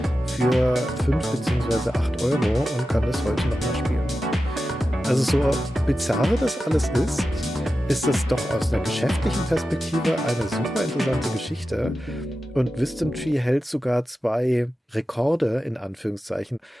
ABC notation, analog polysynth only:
X:1
M:4/4
L:1/16
Q:"Swing 16ths" 1/4=126
K:Bm
V:1 name="Analog polysynth"
z3 [D,A,B,CF] z [D,A,B,Fc]8 [D,A,B,CF] [D,A,B,CF] z | z3 [E,A,B,DF] z [E,A,B,DF] z2 [E,A,B,DF]2 [E,A,B,DF]2 [E,A,B,DF] [E,A,B,DF] [D,A,B,Fc]2- | [D,A,B,Fc]3 [D,A,B,CF] z [D,A,B,Fc]8 [D,A,B,CF] [D,A,B,CF] z | z3 [E,A,B,DF] z [E,A,B,DF] z2 [E,A,B,DF]4- [E,A,B,DF] [E,A,B,DF]3 |
z3 [D,A,B,CF] z [D,A,B,Fc]8 [D,A,B,CF] [D,A,B,CF] z | z3 [E,A,B,DF] z [E,A,B,DF] z2 [E,A,B,DF]4- [E,A,B,DF] [E,A,B,DF]3 | z3 [D,A,B,CF] z [D,A,B,Fc]8 [D,A,B,CF] [D,A,B,CF] z |]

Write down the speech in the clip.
für fünf beziehungsweise acht Euro und kann das heute nochmal spielen. Also so bizarre das alles ist, ist das doch aus einer geschäftlichen Perspektive eine super interessante Geschichte. Und Wisdom Tree hält sogar zwei Rekorde in Anführungszeichen,